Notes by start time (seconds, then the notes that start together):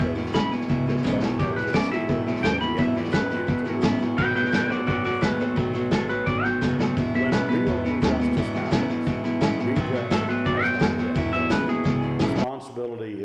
Already playing: E2
0.00 E2 B2 E3 G#3 B3 E4
0.15 E2 B2 E3 G#3 B3 E4, snare
0.26 snare
0.33 D#2 E2 B2 C#3 E3 G#3 B3 E4 B5, kick, snare, hi-hat pedal
0.51 E2 B2 E3 G#3 B3 E4 G#5, snare
0.61 snare
0.68 C#2 E2 B2 E3 G#3 B3 E4, kick, snare
0.86 E2 B2 E3 G#3 B3 E4, snare
0.97 snare
1.03 B1 E2 B2 C#3 E3 G#3 B3 E4, kick, snare, hi-hat pedal
1.21 E2 B2 E3 G#3 B3 E4, snare
1.39 E1 E2 B2 E3 G#3 B3 E4 G4, kick, snare
1.56 E2 B2 E3 G#3 B3 E4 B4, snare
1.66 snare
1.73 G#1 E2 B2 C#3 E3 G#3 B3 E4 D5, kick, snare, hi-hat pedal
1.90 E2 B2 E3 G#3 B3 E4 E5, snare
2.08 B1 E2 B2 E3 G#3 B3 E4, kick, snare
2.26 E2 B2 E3 G#3 B3 E4, snare
2.35 snare
2.43 D#2 E2 B2 C#3 E3 G#3 B3 E4 G5, kick, snare, hi-hat pedal
2.60 E2 B2 E3 G#3 B3 E4 B5, snare
2.77 E2 B2 E3 G#3 B3 E4 E5, kick, snare
2.94 E2 B2 E3 G#3 B3 E4 D5, snare
3.04 snare
3.11 E2 F#2 B2 C#3 E3 G#3 B3 E4 B4, kick, snare, hi-hat pedal
3.29 E2 B2 E3 G#3 B3 E4, snare
3.47 E2 G#2 B2 E3 G#3 B3 E4, kick, snare
3.64 E2 B2 E3 G#3 B3 E4, snare
3.81 E2 A2 B2 C#3 E3 G#3 B3 E4, kick, snare, hi-hat pedal
3.99 E2 B2 E3 G#3 B3 E4, snare
4.17 B2 D#3 F#3 A3 B3 F#4 B4 G5, kick, snare
4.34 B2 F#3 A3 B3 F#4 B4 G5, snare
4.45 snare
4.51 G#2 B2 D#3 G#3 A3 B3 F#4 B4 G5, kick, snare, hi-hat pedal
4.69 B2 F#3 A3 B3 F#4 D5, snare
4.87 F#2 B2 D#3 F#3 A3 B3 F#4 D5, kick, snare
5.04 B2 F#3 A3 B3 F#4 D5, snare
5.21 D#2 B2 D#3 G#3 A3 B3 F#4 B4, kick, snare, hi-hat pedal
5.40 B2 F#3 A3 B3 F#4, snare
5.56 B1 B2 D#3 F#3 A3 B3 F#4, kick, snare
5.73 B2 F#3 A3 B3 F#4, snare
5.91 A1 B2 D#3 G#3 A3 B3 F#4 A4, kick, snare, hi-hat pedal
6.08 B2 F#3 A3 B3 F#4 B4, snare
6.26 G#1 B2 D#3 F#3 A3 B3 F#4 D5, kick, snare
6.43 B2 F#3 A3 B3 F#4 G5, snare
6.61 F#1 B2 D#3 G#3 A3 B3 F#4, kick, snare, hi-hat pedal
6.79 B2 F#3 A3 B3 F#4, snare
6.97 E1 E2 B2 E3 G#3 B3 E4, kick, snare
7.14 E2 B2 E3 G#3 B3 E4 E5, snare
7.31 B1 E2 B2 C#3 E3 G#3 B3 E4 B4, kick, snare, hi-hat pedal
7.48 E2 B2 E3 G#3 B3 E4 B4, snare
7.66 E2 B2 E3 G#3 B3 E4, kick, snare
7.84 E2 B2 E3 G#3 B3 E4, snare
8.02 D#2 E2 B2 C#3 E3 G#3 B3 E4, kick, snare, hi-hat pedal
8.19 E2 B2 E3 G#3 B3 E4, snare
8.36 E2 B2 E3 G#3 B3 E4, kick, snare
8.53 E2 B2 E3 G#3 B3 E4, snare
8.64 snare
8.71 E2 B2 C#3 E3 G#3 B3 E4, kick, snare, hi-hat pedal
8.88 E2 B2 E3 G#3 B3 E4, muted upright bass stroke, snare
9.06 E2 G#2 B2 E3 G#3 B3 E4, kick, snare
9.24 E2 B2 E3 G#3 B3 E4, snare
9.40 E2 A2 B2 C#3 E3 G#3 B3 E4, kick, snare, hi-hat pedal
9.59 E2 B2 E3 G#3 B3 E4, snare
9.75 B2 D#3 F#3 A3 B3 F#4, kick, snare
9.93 B2 F#3 A3 B3 F#4, snare
10.11 G#2 B2 D#3 G#3 A3 B3 F#4 A4, kick, snare, hi-hat pedal
10.27 B2 F#3 A3 B3 F#4 B4, snare
10.44 F#2 B2 D#3 F#3 A3 B3 F#4 D5, kick, snare
10.62 B2 F#3 A3 B3 F#4 G5, snare
10.73 snare
10.79 F2 B2 D#3 G#3 A3 B3 F#4, kick, snare, hi-hat pedal
10.98 B2 F#3 A3 B3 F#4, snare
11.15 E2 B2 E3 G#3 B3 E4, kick, snare
11.32 E2 B2 E3 G#3 B3 E4 E5, snare
11.49 D#2 E2 B2 C#3 E3 G#3 B3 E4 B4, kick, snare, hi-hat pedal
11.66 E2 B2 E3 G#3 B3 E4 G#4, snare
11.84 C#2 E2 B2 E3 G#3 B3 E4, kick, snare
12.02 E2 B2 E3 G#3 B3 E4
12.19 B1 E2 B2 C#3 E3 G#3 B3 E4, kick, snare, hi-hat pedal
12.37 E2 B2 E3 G#3 B3 E4, snare